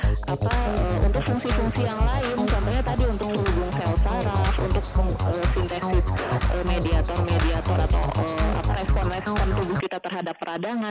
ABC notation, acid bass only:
X:1
M:4/4
L:1/16
Q:"Swing 16ths" 1/4=122
K:F#mix
V:1 name="Acid bass" clef=bass
G,, z C, G,, z G, F,, G,, z C, G,, z G, F,, G,, z | C, G,, z G, F,, G,, z C, G,, z G, F,, G,, z C, G,, | z F, E,, F,, z B,, F,, z F, E,, F,, z B,, F,, z F, | E,, F,, z B,, F,, z F, E,, F,, z F,, F,, z =A,, F,, F,,, |
z C, G,, z G, F,, G,, z C, G,, z G, F,, G,, z C, |]